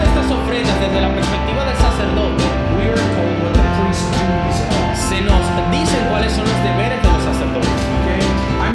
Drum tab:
HH |x-x-x-|x-x-x-|x-x-x-|x-x-x-|
SD |--o-o-|--o-o-|--o-o-|--o-o-|
BD |o-----|o-----|o-----|o-----|

HH |x-x-x-|
SD |--o-o-|
BD |o-----|